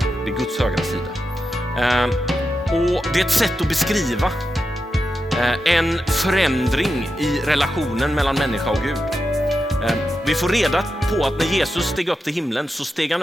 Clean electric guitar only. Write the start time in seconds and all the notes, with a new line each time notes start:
0.01 B2 F#3 A3 D4 A4 C#5
0.38 A3 D4 A4 C#5
0.77 B2 F#3 A3 D4 A4 C#5
1.14 A3 D4 A4 C#5
1.52 A3 D4 A4 C#5
1.90 A3 D4 A4 C#5
2.28 B2 F#3 A3 D4 A4 C#5
2.66 A3 D4 A4 C#5
3.03 A3 E4 F#4 C#5
3.41 E4 F#4 C#5
3.80 A3 E4 F#4 C#5
4.18 E4 F#4 C#5
4.55 A3 E4 F#4 C#5
4.93 E4 F#4 C#5
5.31 A3 E4 F#4 C#5
5.69 E4 F#4 C#5
6.08 F#3 C#4 E4 A4
6.46 C#4 E4 A4
6.84 F#3 C#4 E4 A4
7.21 C#4 E4 A4
7.59 F#3 C#4 E4 A4
7.97 C#4 E4 A4
8.36 F#3 C#4 E4 A4
8.73 E4 G#4 D5
9.11 G#3 B3 E4 G#4 D5
9.49 E4 G#4 D5
9.88 G#3 B3 E4 G#4
10.25 E4 G#4 D5
10.62 B3 E4 G#4 D5
11.01 E4 G#4 D5
11.39 G#3 B3 E4 G#4 D5
11.77 A3 D4 F#4 C#5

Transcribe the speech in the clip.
vid Guds högra sida. Eh, och det är ett sätt att beskriva eh, en förändring i relationen mellan människa och Gud. Ehm, vi får reda på att när Jesus steg upp till himlen så steg han